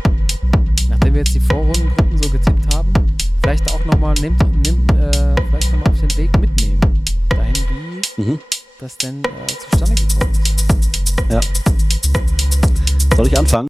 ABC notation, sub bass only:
X:1
M:4/4
L:1/16
Q:1/4=124
K:Elyd
V:1 name="Sub bass" clef=bass
F,,,2 z B,,,12 z | F,,,8- F,,, z E,,,4- E,,, z | F,,,2 z B,,,12 z | F,,,8- F,,, z E,,,4- E,,, z |
z16 | G,,,8- G,,, z F,,,4- F,,, z | G,,,2 z C,,12 z |]